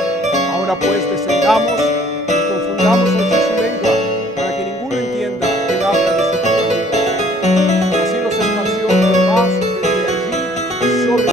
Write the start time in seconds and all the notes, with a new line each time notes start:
Already playing: E3 C#4 C#5
0.24 D5
0.33 C#3 C#5
0.81 D3 D4 B4
1.28 C#3 D5
1.42 C#5
1.55 D5
1.68 E5
1.78 D3 D5
2.28 E3 D4 E5
2.78 F#3 C#4 A4
2.93 C#5
3.06 B4
3.19 D5
3.31 E3 D4 C#5
3.58 B4
3.84 A2 C#4 A4
4.37 C#3
4.91 B2
5.42 C#3 E4 A4
5.69 B4
5.81 D5
5.92 E3 C#5
6.07 E5
6.19 D5
6.33 B4
6.44 A2 C#5
6.58 A4
6.70 B4
6.93 C#3 E4 A4
7.07 F#4
7.19 G#4
7.43 F#3 F#4
7.56 D4
7.69 E4
7.82 F#4
7.92 E3 G#4
8.31 A4
8.40 G#3 E4 G#4
8.65 A4
8.89 F#3 B4
9.02 D5
9.14 C#5
9.37 B4
9.62 A4
9.83 E3 E4 G#4
10.08 F#4
10.32 E4
10.56 E4
10.70 F#4
10.81 B2 G#4
11.18 B4
11.27 C#3 F4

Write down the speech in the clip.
Ahora pues descendamos y confundamos allí su lengua, para que ninguno entienda el habla de su compañero. Así los esparció Jehová desde allí sobre